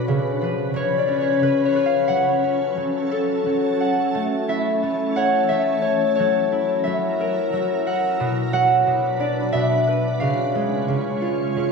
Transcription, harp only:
Already playing: B2 F#3 D4 B4
0.08 C#3
0.41 F3 B4
0.74 C#3 C#5
0.98 D5
1.07 C#4
1.21 C#5
1.41 C#3 B4
1.65 C#5
1.76 B4
1.86 F5
2.08 F#3 F#5
2.44 C#4
2.77 F#3
3.11 A4
3.46 F#3
3.80 F#5
4.15 A3
4.48 E4 E5
4.83 A3
5.16 C#5 F#5
5.49 A3 E5
5.82 C#5 A5
6.16 C#5
6.20 F#3
6.52 E4
6.84 F#3 E5
7.20 A#4
7.53 F#3
7.87 F#5
8.20 B2
8.53 F#3 F#5
8.87 B2
9.20 D4 D5
9.52 B2 E5
9.87 B4
10.20 C#3 F5
10.55 G#3
10.88 C#3
11.22 F4
11.56 C#3

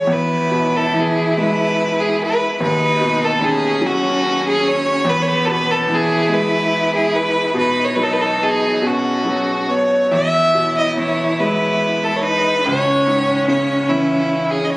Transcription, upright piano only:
0.07 E2
0.51 B2
0.94 E3
1.37 G#3
2.61 D#2
3.01 B2
3.41 D#3
3.81 F#3
5.05 E2
5.47 B2
5.88 E3
6.29 G#3
7.54 B2
7.97 F#3
8.39 B3
8.82 B2
9.25 F#3
9.68 B3
10.12 E2
10.55 B2
10.97 E3
11.40 G#3
12.66 C#2
13.06 G#2
13.48 C#3
13.90 E3

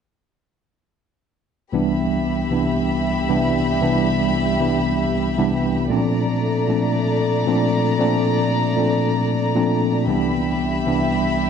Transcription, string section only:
1.74 G4 E5 B5
5.91 A3 D5 A#5
10.08 G4 E5 B5

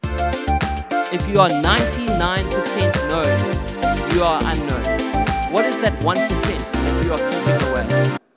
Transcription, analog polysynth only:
0.03 D4 F4 A4 C5
0.91 D4 F4 A4 C5
1.64 D4 F4 A4 C5
2.36 D4 F4 G4 A#4
3.24 D4 F4 G4 C5
3.97 D4 F4 G4 A#4
4.69 C4 E4 G4 A4
5.57 C4 E4 G4 A4
6.30 C4 E4 G4 A4
6.73 C4 D4 F4 A#4
7.90 C4 D4 F4 A#4

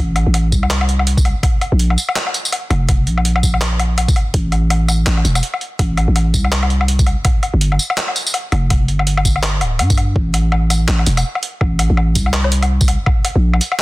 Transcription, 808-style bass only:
Already playing: A1
0.27 A1
0.52 C2
1.72 A#1
2.70 F1
3.07 A#1
4.34 A1
5.06 A1
5.25 E1
5.79 A1
6.08 A1
6.34 C2
7.54 G1
8.52 F1
8.89 G1
9.61 D1
9.79 G2
10.16 A1
10.88 A1
11.07 E1
11.61 A1
11.90 A1
12.16 C2
13.36 A#1

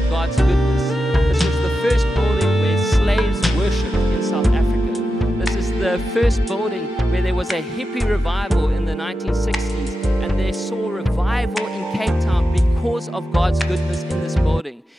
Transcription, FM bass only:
Already playing: A#1
0.38 C2
1.14 D2
1.91 C2
2.16 C2
2.41 G2
2.92 G1
3.43 A#1
3.94 F1
4.45 G1
5.21 A1
5.97 G1
6.23 G1
6.99 A#1
8.01 F1
8.51 G1
9.28 A1
10.04 G1
10.29 G1
11.06 A#1
12.07 D#2
13.34 D#2
14.11 F2
14.36 F2

